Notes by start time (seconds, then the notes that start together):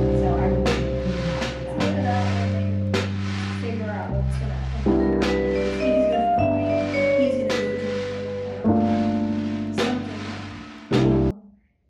Already playing: C2 B2 G3 D4 E4 C5
0.66 brush sweep, snare, hi-hat pedal
1.41 snare
1.78 G2, brush sweep, snare
2.94 brush sweep, snare, hi-hat pedal
4.08 C2, brush sweep
4.86 G3 B3 D4 E4
5.00 A#4
5.22 brush sweep, snare, hi-hat pedal
5.28 B4
5.55 D5
5.80 D#5
6.12 F5
6.35 G1 B3 E5, brush sweep
6.40 D4
6.70 D5
6.94 C#5
7.24 C5
7.50 B4, brush sweep, snare, hi-hat pedal
8.64 G1 A3 A#3 D4, brush sweep
8.69 F4
9.78 brush sweep, snare, hi-hat pedal
10.56 muted upright bass stroke
10.91 C2 G3 A#3 D4, brush sweep, snare
10.96 E4